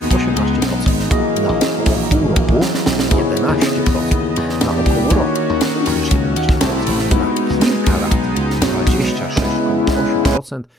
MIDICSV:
0, 0, Header, 1, 5, 480
1, 0, Start_track
1, 0, Tempo, 500835
1, 1065, Time_signature, 4, 2, 24, 8
1, 9943, End_track
2, 0, Start_track
2, 0, Title_t, "Tine electric piano"
2, 0, Program_c, 0, 4
2, 0, Control_c, 0, 64, 127
2, 0, Note_on_c, 0, 59, 85
2, 0, Note_on_c, 0, 63, 82
2, 0, Note_on_c, 0, 66, 80
2, 0, Note_on_c, 0, 68, 89
2, 0, Note_on_c, 0, 75, 96
2, 1016, Note_off_c, 0, 59, 0
2, 1017, Note_off_c, 0, 63, 0
2, 1021, Note_off_c, 0, 66, 0
2, 1022, Note_off_c, 0, 68, 0
2, 1026, Note_off_c, 0, 75, 0
2, 1047, Note_on_c, 0, 58, 84
2, 1055, Note_on_c, 0, 64, 79
2, 1057, Note_on_c, 0, 66, 74
2, 1069, Note_on_c, 0, 68, 81
2, 1074, Note_on_c, 0, 75, 97
2, 1076, Control_c, 0, 64, 0
2, 1247, Control_c, 0, 64, 127
2, 2937, Note_off_c, 0, 58, 0
2, 2940, Note_off_c, 0, 64, 0
2, 2942, Note_off_c, 0, 66, 0
2, 2947, Note_off_c, 0, 68, 0
2, 2950, Note_off_c, 0, 75, 0
2, 2974, Note_on_c, 0, 59, 86
2, 2976, Note_on_c, 0, 63, 77
2, 2985, Note_on_c, 0, 64, 82
2, 2988, Note_on_c, 0, 68, 83
2, 2994, Control_c, 0, 64, 0
2, 2998, Note_on_c, 0, 72, 76
2, 3048, Note_off_c, 0, 72, 0
2, 3055, Note_on_c, 0, 73, 89
2, 3143, Control_c, 0, 64, 127
2, 4389, Note_off_c, 0, 59, 0
2, 4390, Note_off_c, 0, 63, 0
2, 4395, Note_off_c, 0, 64, 0
2, 4397, Note_off_c, 0, 68, 0
2, 4416, Note_on_c, 0, 59, 76
2, 4417, Note_on_c, 0, 62, 70
2, 4422, Note_on_c, 0, 64, 78
2, 4427, Note_on_c, 0, 67, 67
2, 4428, Note_on_c, 0, 74, 82
2, 4430, Note_off_c, 0, 73, 0
2, 4434, Control_c, 0, 64, 0
2, 4587, Control_c, 0, 64, 127
2, 4893, Note_on_c, 0, 58, 89
2, 4899, Note_on_c, 0, 61, 79
2, 4900, Note_off_c, 0, 59, 0
2, 4900, Note_off_c, 0, 62, 0
2, 4902, Note_off_c, 0, 64, 0
2, 4905, Note_off_c, 0, 67, 0
2, 4905, Note_off_c, 0, 74, 0
2, 4906, Note_on_c, 0, 63, 71
2, 4914, Note_on_c, 0, 66, 81
2, 4916, Control_c, 0, 64, 0
2, 4919, Note_on_c, 0, 73, 102
2, 5074, Control_c, 0, 64, 127
2, 6099, Note_on_c, 0, 78, 68
2, 6309, Note_off_c, 0, 58, 0
2, 6312, Note_off_c, 0, 61, 0
2, 6315, Note_off_c, 0, 63, 0
2, 6319, Note_off_c, 0, 66, 0
2, 6322, Note_off_c, 0, 73, 0
2, 6324, Note_off_c, 0, 78, 0
2, 6332, Note_on_c, 0, 57, 77
2, 6333, Note_on_c, 0, 60, 71
2, 6334, Note_on_c, 0, 81, 68
2, 6335, Note_on_c, 0, 62, 55
2, 6340, Note_on_c, 0, 67, 70
2, 6344, Note_on_c, 0, 72, 86
2, 6353, Control_c, 0, 64, 0
2, 6396, Note_off_c, 0, 62, 0
2, 6396, Note_on_c, 0, 64, 70
2, 6521, Control_c, 0, 64, 127
2, 6784, Note_off_c, 0, 81, 0
2, 6806, Note_on_c, 0, 56, 87
2, 6812, Note_on_c, 0, 59, 79
2, 6817, Note_off_c, 0, 57, 0
2, 6817, Note_on_c, 0, 63, 80
2, 6818, Note_off_c, 0, 60, 0
2, 6821, Note_off_c, 0, 67, 0
2, 6822, Note_on_c, 0, 66, 82
2, 6823, Note_off_c, 0, 72, 0
2, 6827, Note_on_c, 0, 71, 93
2, 6837, Control_c, 0, 64, 0
2, 6849, Note_off_c, 0, 64, 0
2, 6980, Control_c, 0, 64, 127
2, 8226, Note_off_c, 0, 56, 0
2, 8229, Note_off_c, 0, 59, 0
2, 8232, Note_off_c, 0, 63, 0
2, 8234, Note_off_c, 0, 66, 0
2, 8237, Note_off_c, 0, 71, 0
2, 8255, Note_on_c, 0, 56, 60
2, 8257, Note_on_c, 0, 59, 56
2, 8259, Note_on_c, 0, 62, 43
2, 8261, Note_on_c, 0, 66, 58
2, 8265, Note_on_c, 0, 73, 64
2, 8319, Note_off_c, 0, 62, 0
2, 8320, Note_on_c, 0, 63, 54
2, 8739, Note_off_c, 0, 56, 0
2, 8741, Note_off_c, 0, 59, 0
2, 8743, Note_off_c, 0, 66, 0
2, 8745, Note_off_c, 0, 73, 0
2, 8755, Control_c, 0, 64, 0
2, 8772, Note_off_c, 0, 63, 0
2, 8914, Control_c, 0, 64, 127
2, 8969, Note_on_c, 0, 56, 110
2, 8973, Note_on_c, 0, 59, 104
2, 8982, Note_on_c, 0, 61, 101
2, 8987, Note_on_c, 0, 64, 109
2, 9051, Note_on_c, 0, 71, 101
2, 9139, Note_off_c, 0, 56, 0
2, 9141, Note_off_c, 0, 59, 0
2, 9146, Note_off_c, 0, 61, 0
2, 9149, Note_off_c, 0, 64, 0
2, 9186, Note_off_c, 0, 71, 0
2, 9453, Note_on_c, 0, 56, 95
2, 9458, Note_on_c, 0, 59, 105
2, 9467, Note_on_c, 0, 61, 97
2, 9470, Note_on_c, 0, 64, 107
2, 9533, Note_on_c, 0, 71, 104
2, 9621, Note_off_c, 0, 56, 0
2, 9624, Note_off_c, 0, 59, 0
2, 9630, Note_off_c, 0, 61, 0
2, 9631, Note_off_c, 0, 64, 0
2, 9667, Note_off_c, 0, 71, 0
2, 9809, Note_on_c, 0, 56, 96
2, 9816, Note_on_c, 0, 59, 102
2, 9820, Note_on_c, 0, 61, 112
2, 9827, Note_on_c, 0, 64, 98
2, 9891, Note_on_c, 0, 71, 101
2, 9943, Note_off_c, 0, 56, 0
2, 9943, Note_off_c, 0, 59, 0
2, 9943, Note_off_c, 0, 61, 0
2, 9943, Note_off_c, 0, 64, 0
2, 9943, Note_off_c, 0, 71, 0
2, 9943, End_track
3, 0, Start_track
3, 0, Title_t, "Analog synth pad"
3, 0, Program_c, 1, 89
3, 0, Note_on_c, 1, 56, 94
3, 0, Note_on_c, 1, 59, 87
3, 0, Note_on_c, 1, 63, 98
3, 1042, Note_off_c, 1, 59, 0
3, 1042, Note_off_c, 1, 63, 0
3, 1044, Note_off_c, 1, 56, 0
3, 1058, Note_on_c, 1, 58, 92
3, 1060, Note_on_c, 1, 54, 83
3, 1062, Note_on_c, 1, 52, 95
3, 2961, Note_off_c, 1, 58, 0
3, 2962, Note_off_c, 1, 54, 0
3, 2986, Note_on_c, 1, 49, 87
3, 2990, Note_on_c, 1, 75, 79
3, 2993, Note_on_c, 1, 59, 90
3, 4388, Note_off_c, 1, 52, 0
3, 4410, Note_off_c, 1, 49, 0
3, 4412, Note_off_c, 1, 75, 0
3, 4413, Note_off_c, 1, 59, 0
3, 4440, Note_on_c, 1, 52, 68
3, 4441, Note_on_c, 1, 67, 88
3, 4444, Note_on_c, 1, 62, 70
3, 4907, Note_off_c, 1, 52, 0
3, 4907, Note_off_c, 1, 67, 0
3, 4908, Note_on_c, 1, 61, 75
3, 4909, Note_off_c, 1, 62, 0
3, 4911, Note_on_c, 1, 66, 96
3, 4914, Note_on_c, 1, 51, 94
3, 6331, Note_off_c, 1, 61, 0
3, 6332, Note_off_c, 1, 66, 0
3, 6334, Note_off_c, 1, 51, 0
3, 6345, Note_on_c, 1, 48, 76
3, 6346, Note_on_c, 1, 64, 76
3, 6350, Note_on_c, 1, 57, 67
3, 6815, Note_on_c, 1, 59, 85
3, 6817, Note_on_c, 1, 63, 103
3, 6819, Note_off_c, 1, 48, 0
3, 6819, Note_on_c, 1, 56, 93
3, 6820, Note_off_c, 1, 64, 0
3, 6822, Note_off_c, 1, 57, 0
3, 8722, Note_off_c, 1, 63, 0
3, 8723, Note_off_c, 1, 56, 0
3, 8737, Note_on_c, 1, 49, 86
3, 8738, Note_on_c, 1, 64, 94
3, 9943, Note_off_c, 1, 49, 0
3, 9943, Note_off_c, 1, 59, 0
3, 9943, Note_off_c, 1, 64, 0
3, 9943, End_track
4, 0, Start_track
4, 0, Title_t, "Slap bass"
4, 0, Program_c, 2, 36
4, 101, Note_on_c, 2, 35, 92
4, 299, Note_off_c, 2, 35, 0
4, 343, Note_on_c, 2, 37, 101
4, 540, Note_off_c, 2, 37, 0
4, 584, Note_on_c, 2, 35, 94
4, 781, Note_off_c, 2, 35, 0
4, 825, Note_on_c, 2, 32, 105
4, 1021, Note_off_c, 2, 32, 0
4, 1066, Note_on_c, 2, 34, 125
4, 1163, Note_off_c, 2, 34, 0
4, 1428, Note_on_c, 2, 34, 101
4, 1524, Note_off_c, 2, 34, 0
4, 1783, Note_on_c, 2, 34, 98
4, 1980, Note_off_c, 2, 34, 0
4, 2024, Note_on_c, 2, 32, 101
4, 2220, Note_off_c, 2, 32, 0
4, 2264, Note_on_c, 2, 34, 86
4, 2460, Note_off_c, 2, 34, 0
4, 2745, Note_on_c, 2, 35, 99
4, 2941, Note_off_c, 2, 35, 0
4, 2983, Note_on_c, 2, 37, 118
4, 3081, Note_off_c, 2, 37, 0
4, 3339, Note_on_c, 2, 39, 95
4, 3439, Note_off_c, 2, 39, 0
4, 3705, Note_on_c, 2, 40, 105
4, 3943, Note_off_c, 2, 40, 0
4, 3943, Note_on_c, 2, 39, 103
4, 4139, Note_off_c, 2, 39, 0
4, 4188, Note_on_c, 2, 40, 89
4, 4382, Note_off_c, 2, 40, 0
4, 4431, Note_on_c, 2, 40, 106
4, 4624, Note_off_c, 2, 40, 0
4, 4656, Note_on_c, 2, 37, 108
4, 4855, Note_off_c, 2, 37, 0
4, 4898, Note_on_c, 2, 39, 125
4, 4998, Note_off_c, 2, 39, 0
4, 5267, Note_on_c, 2, 39, 100
4, 5363, Note_off_c, 2, 39, 0
4, 5624, Note_on_c, 2, 39, 102
4, 5820, Note_off_c, 2, 39, 0
4, 5856, Note_on_c, 2, 37, 97
4, 6103, Note_off_c, 2, 37, 0
4, 6103, Note_on_c, 2, 39, 105
4, 6299, Note_off_c, 2, 39, 0
4, 6345, Note_on_c, 2, 36, 101
4, 6541, Note_off_c, 2, 36, 0
4, 6591, Note_on_c, 2, 33, 109
4, 6784, Note_off_c, 2, 33, 0
4, 6815, Note_on_c, 2, 35, 121
4, 6916, Note_off_c, 2, 35, 0
4, 7187, Note_on_c, 2, 37, 96
4, 7283, Note_off_c, 2, 37, 0
4, 7539, Note_on_c, 2, 39, 99
4, 7737, Note_off_c, 2, 39, 0
4, 7776, Note_on_c, 2, 35, 94
4, 7975, Note_off_c, 2, 35, 0
4, 8019, Note_on_c, 2, 37, 98
4, 8217, Note_off_c, 2, 37, 0
4, 8252, Note_on_c, 2, 35, 106
4, 8453, Note_off_c, 2, 35, 0
4, 8496, Note_on_c, 2, 35, 118
4, 8696, Note_off_c, 2, 35, 0
4, 8983, Note_on_c, 2, 37, 105
4, 9147, Note_off_c, 2, 37, 0
4, 9462, Note_on_c, 2, 37, 114
4, 9627, Note_off_c, 2, 37, 0
4, 9826, Note_on_c, 2, 37, 123
4, 9943, Note_off_c, 2, 37, 0
4, 9943, End_track
5, 0, Start_track
5, 0, Title_t, "Drums"
5, 101, Note_on_c, 9, 36, 95
5, 106, Note_on_c, 9, 44, 73
5, 106, Note_on_c, 9, 51, 74
5, 197, Note_off_c, 9, 36, 0
5, 201, Note_off_c, 9, 44, 0
5, 202, Note_off_c, 9, 51, 0
5, 350, Note_on_c, 9, 51, 73
5, 446, Note_off_c, 9, 51, 0
5, 595, Note_on_c, 9, 51, 101
5, 597, Note_on_c, 9, 38, 127
5, 690, Note_off_c, 9, 51, 0
5, 692, Note_off_c, 9, 38, 0
5, 826, Note_on_c, 9, 36, 99
5, 838, Note_on_c, 9, 46, 68
5, 838, Note_on_c, 9, 51, 64
5, 922, Note_off_c, 9, 36, 0
5, 934, Note_off_c, 9, 46, 0
5, 934, Note_off_c, 9, 51, 0
5, 953, Note_on_c, 9, 38, 36
5, 1049, Note_off_c, 9, 38, 0
5, 1064, Note_on_c, 9, 36, 123
5, 1068, Note_on_c, 9, 51, 73
5, 1069, Note_on_c, 9, 44, 74
5, 1159, Note_off_c, 9, 36, 0
5, 1164, Note_off_c, 9, 44, 0
5, 1164, Note_off_c, 9, 51, 0
5, 1306, Note_on_c, 9, 51, 71
5, 1402, Note_off_c, 9, 51, 0
5, 1543, Note_on_c, 9, 51, 79
5, 1550, Note_on_c, 9, 38, 127
5, 1639, Note_off_c, 9, 51, 0
5, 1646, Note_off_c, 9, 38, 0
5, 1782, Note_on_c, 9, 46, 83
5, 1782, Note_on_c, 9, 51, 65
5, 1785, Note_on_c, 9, 36, 102
5, 1789, Note_on_c, 9, 38, 45
5, 1878, Note_off_c, 9, 46, 0
5, 1878, Note_off_c, 9, 51, 0
5, 1881, Note_off_c, 9, 36, 0
5, 1885, Note_off_c, 9, 38, 0
5, 2023, Note_on_c, 9, 36, 88
5, 2027, Note_on_c, 9, 44, 67
5, 2027, Note_on_c, 9, 51, 70
5, 2119, Note_off_c, 9, 36, 0
5, 2123, Note_off_c, 9, 44, 0
5, 2123, Note_off_c, 9, 51, 0
5, 2263, Note_on_c, 9, 51, 77
5, 2265, Note_on_c, 9, 36, 98
5, 2359, Note_off_c, 9, 51, 0
5, 2361, Note_off_c, 9, 36, 0
5, 2383, Note_on_c, 9, 36, 86
5, 2479, Note_off_c, 9, 36, 0
5, 2506, Note_on_c, 9, 38, 73
5, 2602, Note_off_c, 9, 38, 0
5, 2628, Note_on_c, 9, 38, 62
5, 2724, Note_off_c, 9, 38, 0
5, 2743, Note_on_c, 9, 38, 101
5, 2838, Note_off_c, 9, 38, 0
5, 2866, Note_on_c, 9, 38, 98
5, 2962, Note_off_c, 9, 38, 0
5, 2979, Note_on_c, 9, 51, 76
5, 2980, Note_on_c, 9, 44, 65
5, 2983, Note_on_c, 9, 36, 110
5, 3075, Note_off_c, 9, 44, 0
5, 3075, Note_off_c, 9, 51, 0
5, 3079, Note_off_c, 9, 36, 0
5, 3226, Note_on_c, 9, 51, 65
5, 3322, Note_off_c, 9, 51, 0
5, 3462, Note_on_c, 9, 51, 76
5, 3469, Note_on_c, 9, 38, 127
5, 3558, Note_off_c, 9, 51, 0
5, 3565, Note_off_c, 9, 38, 0
5, 3701, Note_on_c, 9, 46, 76
5, 3701, Note_on_c, 9, 51, 59
5, 3705, Note_on_c, 9, 36, 99
5, 3708, Note_on_c, 9, 38, 40
5, 3796, Note_off_c, 9, 46, 0
5, 3796, Note_off_c, 9, 51, 0
5, 3801, Note_off_c, 9, 36, 0
5, 3803, Note_off_c, 9, 38, 0
5, 3942, Note_on_c, 9, 36, 87
5, 3942, Note_on_c, 9, 44, 72
5, 3943, Note_on_c, 9, 51, 71
5, 4038, Note_off_c, 9, 36, 0
5, 4038, Note_off_c, 9, 44, 0
5, 4039, Note_off_c, 9, 51, 0
5, 4181, Note_on_c, 9, 51, 64
5, 4276, Note_off_c, 9, 51, 0
5, 4306, Note_on_c, 9, 38, 38
5, 4402, Note_off_c, 9, 38, 0
5, 4418, Note_on_c, 9, 51, 100
5, 4420, Note_on_c, 9, 38, 127
5, 4514, Note_off_c, 9, 51, 0
5, 4516, Note_off_c, 9, 38, 0
5, 4657, Note_on_c, 9, 46, 72
5, 4657, Note_on_c, 9, 51, 55
5, 4658, Note_on_c, 9, 36, 86
5, 4753, Note_off_c, 9, 46, 0
5, 4753, Note_off_c, 9, 51, 0
5, 4754, Note_off_c, 9, 36, 0
5, 4890, Note_on_c, 9, 44, 78
5, 4890, Note_on_c, 9, 51, 80
5, 4898, Note_on_c, 9, 36, 105
5, 4985, Note_off_c, 9, 51, 0
5, 4986, Note_off_c, 9, 44, 0
5, 4993, Note_off_c, 9, 36, 0
5, 5131, Note_on_c, 9, 51, 69
5, 5227, Note_off_c, 9, 51, 0
5, 5374, Note_on_c, 9, 51, 83
5, 5381, Note_on_c, 9, 38, 127
5, 5470, Note_off_c, 9, 51, 0
5, 5476, Note_off_c, 9, 38, 0
5, 5614, Note_on_c, 9, 46, 82
5, 5614, Note_on_c, 9, 51, 60
5, 5710, Note_off_c, 9, 46, 0
5, 5710, Note_off_c, 9, 51, 0
5, 5854, Note_on_c, 9, 44, 72
5, 5855, Note_on_c, 9, 51, 82
5, 5858, Note_on_c, 9, 36, 102
5, 5950, Note_off_c, 9, 44, 0
5, 5951, Note_off_c, 9, 51, 0
5, 5953, Note_off_c, 9, 36, 0
5, 6097, Note_on_c, 9, 51, 73
5, 6193, Note_off_c, 9, 51, 0
5, 6218, Note_on_c, 9, 36, 106
5, 6221, Note_on_c, 9, 38, 34
5, 6314, Note_off_c, 9, 36, 0
5, 6317, Note_off_c, 9, 38, 0
5, 6333, Note_on_c, 9, 51, 103
5, 6335, Note_on_c, 9, 38, 127
5, 6429, Note_off_c, 9, 51, 0
5, 6431, Note_off_c, 9, 38, 0
5, 6580, Note_on_c, 9, 46, 74
5, 6580, Note_on_c, 9, 51, 55
5, 6676, Note_off_c, 9, 46, 0
5, 6676, Note_off_c, 9, 51, 0
5, 6696, Note_on_c, 9, 38, 35
5, 6792, Note_off_c, 9, 38, 0
5, 6815, Note_on_c, 9, 44, 70
5, 6815, Note_on_c, 9, 51, 69
5, 6817, Note_on_c, 9, 36, 107
5, 6911, Note_off_c, 9, 44, 0
5, 6911, Note_off_c, 9, 51, 0
5, 6913, Note_off_c, 9, 36, 0
5, 7057, Note_on_c, 9, 51, 72
5, 7153, Note_off_c, 9, 51, 0
5, 7295, Note_on_c, 9, 51, 72
5, 7302, Note_on_c, 9, 38, 127
5, 7391, Note_off_c, 9, 51, 0
5, 7398, Note_off_c, 9, 38, 0
5, 7536, Note_on_c, 9, 46, 88
5, 7536, Note_on_c, 9, 51, 69
5, 7539, Note_on_c, 9, 36, 93
5, 7632, Note_off_c, 9, 46, 0
5, 7632, Note_off_c, 9, 51, 0
5, 7635, Note_off_c, 9, 36, 0
5, 7776, Note_on_c, 9, 44, 59
5, 7777, Note_on_c, 9, 36, 92
5, 7777, Note_on_c, 9, 51, 75
5, 7872, Note_off_c, 9, 36, 0
5, 7872, Note_off_c, 9, 44, 0
5, 7873, Note_off_c, 9, 51, 0
5, 8015, Note_on_c, 9, 51, 69
5, 8111, Note_off_c, 9, 51, 0
5, 8149, Note_on_c, 9, 38, 37
5, 8245, Note_off_c, 9, 38, 0
5, 8259, Note_on_c, 9, 51, 99
5, 8261, Note_on_c, 9, 38, 119
5, 8355, Note_off_c, 9, 51, 0
5, 8357, Note_off_c, 9, 38, 0
5, 8498, Note_on_c, 9, 36, 93
5, 8501, Note_on_c, 9, 46, 67
5, 8501, Note_on_c, 9, 51, 67
5, 8594, Note_off_c, 9, 36, 0
5, 8597, Note_off_c, 9, 46, 0
5, 8597, Note_off_c, 9, 51, 0
5, 8628, Note_on_c, 9, 38, 33
5, 8724, Note_off_c, 9, 38, 0
5, 8981, Note_on_c, 9, 36, 113
5, 8981, Note_on_c, 9, 49, 84
5, 8986, Note_on_c, 9, 38, 127
5, 9077, Note_off_c, 9, 36, 0
5, 9077, Note_off_c, 9, 49, 0
5, 9082, Note_off_c, 9, 38, 0
5, 9463, Note_on_c, 9, 36, 109
5, 9466, Note_on_c, 9, 38, 110
5, 9559, Note_off_c, 9, 36, 0
5, 9561, Note_off_c, 9, 38, 0
5, 9825, Note_on_c, 9, 36, 120
5, 9826, Note_on_c, 9, 49, 89
5, 9831, Note_on_c, 9, 38, 117
5, 9920, Note_off_c, 9, 36, 0
5, 9922, Note_off_c, 9, 49, 0
5, 9927, Note_off_c, 9, 38, 0
5, 9943, End_track
0, 0, End_of_file